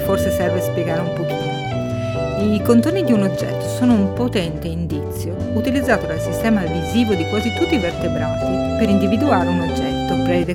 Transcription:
<<
  \new Staff \with { instrumentName = "Violin" } { \time 3/4 \key g \major \tempo 4 = 69 d''4. g''8 e''4 | d''2 r4 | d''4. g''8 fis''4 | e''4. a''8 g''4 | }
  \new Staff \with { instrumentName = "Grand piano" } { \time 3/4 \key g \major g,,8 <d' g' b'>8 <d' g' b'>8 <d' g' b'>8 b,,8 <d' g' b'>8 | d,8 <d' g' b'>8 <d' g' b'>8 <d' g' b'>8 d,8 <d' fis' a'>8 | g,,8 <d' g' b'>8 <d' g' b'>8 <d' g' b'>8 <d' g' b'>8 <d' g' b'>8 | g,,8 <c' g' c''>8 <c' g' c''>8 <c' g' c''>8 <c' g' c''>8 <c' g' c''>8 | }
>>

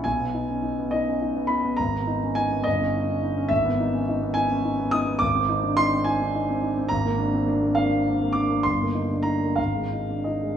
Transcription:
\new Staff \with { instrumentName = "Grand piano" } { \time 6/8 \key gis \minor \tempo 4. = 70 << { gis''4. dis''4 b''8 | ais''4 gis''8 dis''4. | e''4. gis''4 dis'''8 | \key aes \lydian d'''4 c'''8 aes''4. |
bes''4. f''4 d'''8 | c'''4 bes''8 f''4 ees''8 | } \\ { b,,16 b16 dis'16 cis'16 dis'16 b16 dis'16 cis'16 dis'16 b16 dis'16 b16 | gis,,16 b16 dis'16 cis'16 dis'16 b16 g,,16 cis'16 dis'16 cis'16 dis'16 cis'16 | gis,,16 b16 dis'16 cis'16 dis'16 b16 dis'16 cis'16 dis'16 b16 dis'16 b16 | aes,,16 c'16 ees'16 d'16 ees'16 c'16 ees'16 d'16 ees'16 c'16 ees'16 c'16 |
aes,,16 bes16 d'16 c'16 d'16 bes16 d'16 c'16 d'16 bes16 d'16 bes16 | g,,16 bes16 ees'16 d'16 ees'16 bes16 aes,,16 aes16 ees'16 d'16 ees'16 aes16 | } >> }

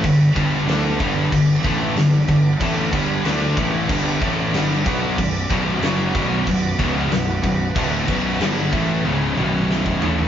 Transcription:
<<
  \new Staff \with { instrumentName = "Analog synth pad" } { \time 4/4 \key b \minor \tempo 4 = 93 << { d''1~ | d''1~ | d''1~ | d''1 | } \\ { <d b>1~ | <d b>1 | <b fis'>1~ | <b fis'>1 | } >> }
  \new Staff \with { instrumentName = "Distorted electric guitar" } { \clef bass \time 4/4 \key b \minor <g, d>8 <g, d g>8 <d a d'>8 <g, d g>8 <g, d>8 <a, e a>8 <g, d>8 <g, d>8 | <a, e a>8 <g, d g>8 <d a d'>8 <a, e a>8 <g, d g>8 <a, e a>8 <g, d g>8 <b, fis b>8 | <b,, fis,>8 <b,, fis, b,>8 <fis, cis fis>8 <b,, fis, b,>8 <b,, fis,>8 <cis, gis, cis>8 <b,, fis,>8 <b,, fis,>8 | <d, a, d>8 <b,, fis, b,>8 <g, d g>8 <a, e a>8 <cis, gis, cis>8 <b,, fis, b,>4 <a, e a>8 | }
  \new Staff \with { instrumentName = "Distorted electric guitar" } { \clef bass \time 4/4 \key b \minor <g, d>8 <g, d g>8 <d a d'>8 <g, d g>8 <g, d>8 <a, e a>8 <g, d>8 <g, d>8 | <a, e a>8 <g, d g>8 <d a d'>8 <a, e a>8 <g, d g>8 <a, e a>8 <g, d g>8 <b, fis b>8 | <b,, fis,>8 <b,, fis, b,>8 <fis, cis fis>8 <b,, fis, b,>8 <b,, fis,>8 <cis, gis, cis>8 <b,, fis,>8 <b,, fis,>8 | <d, a, d>8 <b,, fis, b,>8 <g, d g>8 <a, e a>8 <cis, gis, cis>8 <b,, fis, b,>4 <a, e a>8 | }
  \new Staff \with { instrumentName = "Overdriven electric guitar" } { \clef bass \time 4/4 \key b \minor <g, d>8 <g, d g>8 <d a d'>8 <g, d g>8 <g, d>8 <a, e a>8 <g, d>8 <g, d>8 | <a, e a>8 <g, d g>8 <d a d'>8 <a, e a>8 <g, d g>8 <a, e a>8 <g, d g>8 <b, fis b>8 | <b,, fis,>8 <b,, fis, b,>8 <fis, cis fis>8 <b,, fis, b,>8 <b,, fis,>8 <cis, gis, cis>8 <b,, fis,>8 <b,, fis,>8 | <d, a, d>8 <b,, fis, b,>8 <g, d g>8 <a, e a>8 <cis, gis, cis>8 <b,, fis, b,>4 <a, e a>8 | }
  \new Staff \with { instrumentName = "Fingered electric bass" } { \clef bass \time 4/4 \key b \minor g,,8 g,,8 d,8 g,,8 g,,8 a,,8 g,,8 g,,8 | a,,8 g,,8 d,8 a,,8 g,,8 a,,8 g,,8 b,,8 | b,,,8 b,,,8 fis,,8 b,,,8 b,,,8 cis,,8 b,,,8 b,,,8 | d,,8 b,,,8 g,,8 a,,8 cis,,8 b,,,4 a,,8 | }
  \new DrumStaff \with { instrumentName = "Drums" } \drummode { \time 4/4 <cymc bd>8 <cymc bd>8 <cymc sn>8 <cymc bd>8 <cymc bd>8 <cymc bd>8 <cymc sn>8 <cymc bd>8 | <cymc bd>8 <cymc bd>8 <cymc sn>8 <cymc bd>8 <cymc bd>8 <cymc bd>8 <cymc sn>8 <cymc bd>8 | <cymc bd>8 <cymc bd>8 <cymc sn>8 <cymc bd>8 <cymc bd>8 <cymc bd>8 <cymc sn>8 <cymc bd>8 | <cymc bd>8 <cymc bd>8 <cymc sn>8 <cymc bd>8 tommh8 toml8 sn16 bd16 tomfh16 tomfh16 | }
>>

